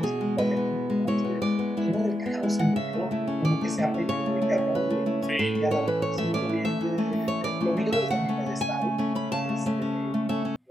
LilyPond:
\new Staff \with { instrumentName = "Nylon-string guitar" } { \time 4/4 \key a \major \tempo 4 = 92 << { gis'8 b'4 cis''8 d''4.~ d''16 fis''16 | e''4 d''4 cis''4 b'4 | a'8 cis''16 b'16 cis''16 e''16 d''8 e''4 cis''16 d''8. | e''16 fis''8. gis''8. b''16 a''4. e''8 | } \\ { b,16 gis16 <gis e'>16 b8 gis16 <gis e'>16 b16 gis16 b16 <gis e'>16 gis8 b16 <gis e'>16 gis16 | cis16 a16 <a e'>16 cis'8 a16 <a e'>16 cis'16 cis16 a16 <a e'>16 cis'8 a16 <a e'>16 cis'16 | a,16 a16 <a cis'>16 e8 a16 <a cis'>16 e16 a16 e16 <a cis'>16 a8 e16 <a cis'>16 a16 | cis16 a16 <a cis'>16 cis'8 a16 <a cis'>16 cis'16 cis16 a16 <a cis'>16 cis'8 a16 <a cis'>16 cis'16 | } >> }